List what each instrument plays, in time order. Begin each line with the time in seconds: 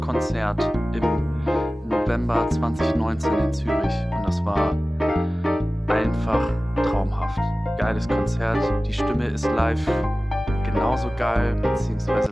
Already playing: fingered electric bass D#2
0.13 grand piano D#4 F4 G4 C5
0.30 fingered electric bass A1
0.58 grand piano D#4 F4 G4 D#5
0.74 fingered electric bass A#1, grand piano A#2
1.02 fingered electric bass D#2, grand piano D#4 F4 G#4 A#4
1.18 fingered electric bass D2
1.46 grand piano D#4 F4 G#4 C5
1.54 grand piano D#4 F4 G#4 A#4
1.62 fingered electric bass C2
1.91 grand piano D#4 F4 G#4 C5
2.06 fingered electric bass A#1
2.34 grand piano D#4 F4 G#4 A#4
2.51 fingered electric bass D#2, grand piano D#3
2.79 fingered electric bass E2, grand piano D#4 E4 G4 C#5
2.95 fingered electric bass D#2
3.23 grand piano D#4 E4 G4 A#4
3.31 grand piano D#4 E4 G4 C#5
3.39 fingered electric bass C#2
3.67 grand piano D#4 E4 G4 E5
3.83 fingered electric bass A#1, grand piano C#5 G5
4.12 grand piano E5 A#5
4.27 fingered electric bass F2
4.55 fingered electric bass D2, grand piano D#4 G4 A4 D5
4.72 fingered electric bass D#2
5.00 grand piano D#4 G4 A4 D#5
5.07 grand piano D#4 G4 A4 F5
5.16 fingered electric bass F2
5.44 grand piano D#4 G4 A4 D5
5.60 fingered electric bass A1
5.88 grand piano D#4 G4 A4 C5
6.04 fingered electric bass A#1, grand piano A#2
6.32 fingered electric bass C2, grand piano D4 G#4 A#4 C5
6.48 fingered electric bass A#1
6.76 grand piano D4 G#4 A#4 C5
6.84 grand piano D4 G#4 A#4 C5
6.93 fingered electric bass G#1
7.22 grand piano G5 C6
7.37 fingered electric bass A1, grand piano F5 A#5
7.66 grand piano C5 F5
7.82 fingered electric bass A#1, grand piano A#2
8.09 fingered electric bass C2, grand piano D4 G4 G#4 C5
8.26 fingered electric bass A#1
8.53 grand piano D4 G4 G#4 D5
8.61 grand piano D4 G4 G#4 C5
8.70 fingered electric bass G#1
8.98 grand piano D4 G4 G#4 D5
9.14 fingered electric bass D2
9.43 grand piano D4 G4 G#4 C5
9.59 fingered electric bass D#2, grand piano D#3
9.87 fingered electric bass C2, grand piano D#4 F4 G4 C5
10.03 fingered electric bass G#1, grand piano G5 C6
10.31 grand piano D5 G5
10.47 fingered electric bass G1, grand piano G2
10.75 grand piano C#4 D#4 G4 A#4
10.92 fingered electric bass A#1, grand piano C#5 G5
11.21 grand piano A#4 D#5
11.36 fingered electric bass G#1, grand piano G#2
11.63 fingered electric bass C2, grand piano C4 G4 G#4 A#4
11.80 fingered electric bass A#1
12.07 grand piano C4 G4 G#4 C5
12.15 grand piano C4 G4 G#4 C5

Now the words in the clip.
Konzert im November 2019 in Zürich. Und das war einfach traumhaft. Geiles Konzert. Die Stimme ist live genauso geil, beziehungsweise